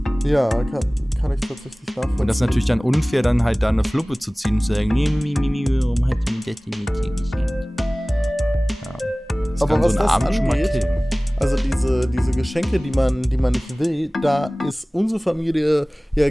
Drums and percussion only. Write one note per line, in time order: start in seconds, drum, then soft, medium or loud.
0.21 closed hi-hat medium
0.51 closed hi-hat medium
0.81 kick loud
0.81 closed hi-hat medium
0.97 closed hi-hat medium
1.12 kick medium
1.12 closed hi-hat medium
1.42 snare loud
1.42 closed hi-hat medium
1.57 closed hi-hat medium
1.72 closed hi-hat medium
1.88 snare medium
2.03 kick loud
2.03 closed hi-hat medium
2.18 closed hi-hat soft
2.33 closed hi-hat medium
2.48 kick medium
2.63 closed hi-hat medium
2.93 snare loud
2.93 closed hi-hat medium
3.24 kick loud
3.24 closed hi-hat medium
3.39 closed hi-hat medium
3.54 kick medium
3.54 closed hi-hat medium
3.69 kick medium
3.84 snare loud
3.84 closed hi-hat medium
4.00 closed hi-hat medium
4.15 closed hi-hat medium
4.45 kick loud
4.45 closed hi-hat medium
4.60 closed hi-hat soft
4.75 closed hi-hat medium
4.91 kick medium
5.06 snare medium
5.06 closed hi-hat medium
5.21 closed hi-hat soft
5.36 closed hi-hat medium
5.66 kick loud
5.66 closed hi-hat medium
5.81 closed hi-hat medium
5.96 kick medium
5.96 closed hi-hat medium
6.12 cross-stick medium
6.27 snare loud
6.27 closed hi-hat medium
6.42 closed hi-hat medium
6.57 closed hi-hat medium
6.72 snare medium
6.87 kick loud
6.87 closed hi-hat medium
7.03 closed hi-hat soft
7.18 closed hi-hat medium
7.33 kick medium
7.48 closed hi-hat medium
7.78 snare loud
7.78 closed hi-hat medium
8.09 kick loud
8.09 closed hi-hat medium
8.24 closed hi-hat medium
8.39 kick medium
8.39 closed hi-hat medium
8.54 kick loud
8.69 snare loud
8.69 closed hi-hat medium
8.84 closed hi-hat medium
9.00 closed hi-hat medium
9.30 kick loud
9.30 closed hi-hat medium
9.45 closed hi-hat soft
9.60 closed hi-hat medium
9.91 closed hi-hat medium
10.21 closed hi-hat medium
10.51 kick loud
10.51 closed hi-hat medium
10.66 closed hi-hat medium
10.81 kick medium
10.81 closed hi-hat medium
11.11 snare loud
11.11 closed hi-hat medium
11.27 closed hi-hat medium
11.42 closed hi-hat medium
11.57 snare medium
11.72 kick loud
11.72 closed hi-hat medium
11.87 closed hi-hat soft
12.02 closed hi-hat medium
12.18 kick loud
12.33 closed hi-hat medium
12.63 snare loud
12.63 closed hi-hat medium
12.94 kick loud
12.94 closed hi-hat medium
13.09 closed hi-hat soft
13.24 kick medium
13.24 closed hi-hat medium
13.39 kick medium
13.54 snare loud
13.54 closed hi-hat medium
13.69 closed hi-hat medium
13.84 closed hi-hat medium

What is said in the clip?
Ja, kann, kann ich tatsächlich nachvollziehen. Und das ist natürlich dann unfair, dann halt da eine Fluppe zu ziehen und zu sagen, nee, nee, nee, nee, warum hat sie mir das denn jetzt hier geschenkt? Ja. Das Aber kann so einen Abend angeht, schon mal killen. Also diese, diese Geschenke, die man, die man nicht will, da ist unsere Familie ja